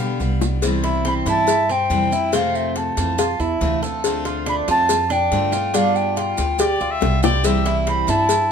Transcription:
0.00 0.16 B2 medium
0.00 0.19 D3 medium
0.00 0.19 G3 medium
0.00 0.19 B3 medium
0.00 0.19 G4 medium
0.00 0.48 F5 medium
0.20 1.20 C2 medium
0.20 0.62 D3 soft
0.20 0.62 G3 medium
0.20 0.62 B3 medium
0.20 0.62 G4 medium
0.20 maracas soft
0.41 low bongo medium
0.41 maracas medium
0.62 1.25 C3 medium
0.62 1.27 E3 medium
0.62 1.26 G3 medium
0.62 1.26 C4 medium
0.62 1.25 E4 medium
0.62 cowbell loud
0.62 maracas medium
0.84 1.05 E4 medium
0.84 cowbell medium
0.84 maracas soft
1.05 1.26 C4 medium
1.05 1.14 B5 loud
1.05 cowbell medium
1.05 maracas soft
1.26 1.86 G2 loud
1.26 1.46 E3 medium
1.26 1.46 G3 medium
1.26 1.46 C4 medium
1.26 1.47 E4 medium
1.26 1.68 E4 medium
1.26 1.73 A5 loud
1.26 cowbell medium
1.26 maracas medium
1.47 muted steel-string acoustic guitar stroke medium
1.47 cowbell loud
1.47 maracas medium
1.69 2.11 C4 medium
1.69 2.34 G5 loud
1.69 maracas soft
1.90 2.91 F2 medium
1.90 2.11 C3 medium
1.90 2.11 E3 medium
1.90 2.11 G3 medium
1.90 2.10 C4 medium
1.90 2.10 E4 medium
1.90 cowbell medium
1.90 maracas soft
2.11 2.33 G3 soft
2.11 2.32 C4 soft
2.11 2.32 E4 soft
2.11 2.33 E4 medium
2.11 maracas medium
2.32 2.96 C3 medium
2.32 2.98 A3 medium
2.32 2.75 C4 medium
2.32 2.97 C4 medium
2.32 2.96 F4 medium
2.32 2.57 F5 medium
2.32 cowbell loud
2.32 maracas loud
2.55 2.78 E5 medium
2.55 maracas soft
2.76 3.83 A5 medium
2.76 cowbell medium
2.76 maracas soft
2.97 3.37 F2 medium
2.97 3.17 E3 medium
2.97 3.17 A3 medium
2.97 3.18 C4 medium
2.97 3.17 F4 medium
2.97 cowbell medium
2.97 maracas medium
3.18 3.39 F4 medium
3.18 muted steel-string acoustic guitar stroke medium
3.18 cowbell loud
3.18 maracas medium
3.40 3.60 E2 medium
3.40 3.81 E4 medium
3.40 maracas soft
3.61 4.62 D2 loud
3.61 3.81 C3 medium
3.61 3.82 E3 medium
3.61 3.82 A3 medium
3.61 3.82 C4 medium
3.61 3.81 F4 medium
3.61 cowbell medium
3.61 maracas soft
3.82 4.04 A3 soft
3.82 4.03 C4 soft
3.82 4.03 F4 medium
3.82 4.24 A4 medium
3.82 maracas medium
4.04 4.67 D3 medium
4.04 4.68 A3 medium
4.04 4.68 C4 medium
4.04 4.67 F4 medium
4.04 cowbell loud
4.04 maracas medium
4.25 4.46 F4 medium
4.25 cowbell medium
4.25 maracas soft
4.46 4.67 D4 medium
4.46 4.55 B5 loud
4.46 cowbell medium
4.46 maracas soft
4.68 5.28 F2 loud
4.68 4.89 A3 medium
4.68 4.89 C4 medium
4.68 4.88 F4 medium
4.68 5.09 F4 medium
4.68 5.14 A5 loud
4.68 cowbell medium
4.68 maracas medium
4.89 muted steel-string acoustic guitar stroke medium
4.89 cowbell loud
4.89 maracas loud
5.10 5.52 D4 medium
5.10 5.77 G5 medium
5.10 maracas soft
5.32 6.32 G2 medium
5.32 5.52 D3 medium
5.32 5.52 A3 medium
5.32 5.53 C4 medium
5.32 5.52 F4 medium
5.32 cowbell medium
5.32 maracas soft
5.52 5.73 A3 soft
5.52 5.74 C4 medium
5.52 5.73 F4 medium
5.52 maracas medium
5.74 6.40 G3 medium
5.74 6.38 B3 medium
5.74 6.15 D4 medium
5.74 6.36 F4 medium
5.74 5.98 F5 medium
5.74 cowbell loud
5.74 maracas medium
5.95 6.17 G5 medium
5.95 maracas soft
6.17 6.58 F4 medium
6.17 7.20 G5 medium
6.17 cowbell medium
6.17 maracas soft
6.37 6.78 D2 medium
6.37 6.58 B3 medium
6.37 6.58 F4 medium
6.37 cowbell medium
6.37 maracas medium
6.58 6.80 G4 medium
6.58 6.93 D5 medium
6.58 muted steel-string acoustic guitar stroke medium
6.58 cowbell loud
6.58 maracas loud
6.80 7.00 D2 medium
6.80 7.22 F4 medium
6.80 maracas soft
6.91 7.23 E5 loud
7.01 8.03 C2 loud
7.01 7.22 G3 medium
7.01 7.22 B3 medium
7.01 7.21 F4 medium
7.01 cowbell medium
7.01 high bongo medium
7.01 maracas soft
7.23 7.44 B3 soft
7.23 7.43 F4 medium
7.23 7.65 G4 medium
7.23 7.47 D5 loud
7.23 low bongo loud
7.23 maracas medium
7.44 8.07 C3 medium
7.44 8.08 E3 medium
7.44 8.07 G3 medium
7.44 8.07 C4 medium
7.44 8.07 E4 medium
7.44 7.77 E5 medium
7.44 cowbell loud
7.44 maracas medium
7.66 7.87 E4 medium
7.66 cowbell medium
7.66 maracas soft
7.87 8.08 C4 medium
7.87 8.11 B5 loud
7.87 cowbell medium
7.87 maracas soft
8.07 8.52 G2 medium
8.07 8.28 E3 medium
8.07 8.28 G3 medium
8.07 8.29 C4 medium
8.07 8.28 E4 medium
8.07 8.50 E4 medium
8.07 8.52 A5 loud
8.07 cowbell medium
8.07 maracas medium
8.29 muted steel-string acoustic guitar stroke medium
8.29 cowbell loud
8.29 maracas loud

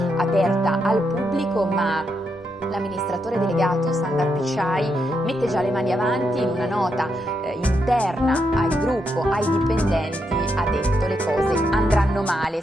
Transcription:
0.00 0.44 C3 medium
0.00 0.12 F3 medium
0.00 0.81 C4 medium
0.00 0.27 F4 medium
0.09 0.45 E3 medium
0.09 1.50 G4 medium
0.28 1.79 F4 medium
0.45 1.23 C3 medium
0.45 0.79 G3 medium
0.63 2.20 E4 soft
0.81 1.01 G3 medium
0.81 1.95 C4 medium
0.99 1.21 E3 medium
1.17 2.06 G2 medium
1.17 1.90 G3 medium
1.17 2.26 D5 medium
1.35 1.95 C5 medium
1.72 2.96 G3 medium
1.89 2.51 B4 medium
2.08 2.61 G2 medium
2.26 3.37 D5 medium
2.45 3.63 C5 medium
2.62 3.38 G2 medium
2.79 3.40 B4 medium
2.97 3.38 G3 medium
3.34 4.21 C3 medium
3.34 3.50 G3 medium
3.51 3.68 E3 loud
3.51 4.11 F5 medium
3.69 4.02 E3 medium
3.87 5.11 C4 medium
4.05 4.42 D3 loud
4.05 4.64 E4 medium
4.22 4.75 C3 medium
4.41 4.57 C3 medium
4.58 4.78 E3 medium
4.58 6.10 F4 medium
4.76 5.54 C3 medium
4.76 4.97 D3 medium
4.94 5.13 C3 medium
4.94 6.51 E4 soft
5.12 5.29 E3 medium
5.12 6.26 C4 medium
5.30 5.50 C3 medium
5.47 6.37 G2 medium
5.47 7.27 B2 medium
5.66 6.26 C5 medium
6.02 7.26 G3 medium
6.20 6.80 B4 medium
6.39 6.91 G2 medium
6.56 7.67 D5 medium
6.74 7.93 C5 medium
6.92 7.68 G2 medium
7.09 7.69 B4 soft
7.27 7.68 G3 medium
7.63 7.78 C2 loud
7.63 8.51 C3 medium
7.63 8.70 G4 medium
7.63 shaker medium
7.81 8.41 F4 medium
8.00 shaker medium
8.16 8.46 C2 medium
8.16 9.41 C4 medium
8.16 8.36 C4 loud
8.35 8.73 E4 loud
8.35 8.94 E4 medium
8.35 shaker medium
8.53 8.60 G2 medium
8.53 9.05 C3 medium
8.71 8.85 C2 loud
8.71 8.89 D4 loud
8.71 10.12 G4 medium
8.71 shaker medium
8.80 shaker soft
8.88 10.10 F4 medium
9.06 9.82 C3 medium
9.06 shaker medium
9.24 9.53 G2 medium
9.24 10.01 E4 medium
9.24 9.33 G4 loud
9.34 shaker soft
9.41 10.64 C4 medium
9.41 shaker medium
9.46 9.83 E4 loud
9.52 shaker soft
9.61 9.75 C2 medium
9.77 9.92 G1 loud
9.77 10.65 G2 medium
9.77 shaker medium
9.82 9.97 D4 medium
9.87 10.80 G5 medium
9.95 10.21 F5 medium
10.04 10.27 E5 medium
10.13 10.39 D5 medium
10.13 shaker medium
10.21 11.21 F5 medium
10.31 10.60 G1 medium
10.31 11.54 G3 medium
10.31 11.34 E5 medium
10.39 10.66 D5 medium
10.48 10.75 C5 medium
10.48 shaker medium
10.58 10.82 B4 medium
10.66 10.74 D2 medium
10.66 11.18 G2 medium
10.66 11.77 D5 medium
10.76 11.26 C5 medium
10.83 10.98 G1 loud
10.83 11.19 B4 medium
10.83 shaker medium
10.92 11.10 A4 medium
10.92 shaker soft
11.02 11.37 G4 medium
11.10 11.28 A4 medium
11.20 11.95 G2 medium
11.20 11.96 B4 medium
11.20 shaker medium
11.29 12.45 A4 medium
11.37 11.66 D2 medium
11.37 11.57 G4 loud
11.37 11.54 G4 medium
11.46 11.63 F4 medium
11.46 shaker soft
11.55 11.95 G3 medium
11.55 11.90 E4 medium
11.55 11.90 G4 medium
11.55 shaker medium
11.64 12.08 F4 medium
11.64 shaker soft
11.72 11.86 G1 medium
11.72 12.14 E4 medium
11.81 12.45 D4 medium
11.90 12.04 C2 loud
11.90 12.45 C3 medium
11.90 12.00 E4 medium
11.90 12.45 G4 medium
11.90 shaker medium
12.08 12.45 F4 medium
12.27 shaker medium

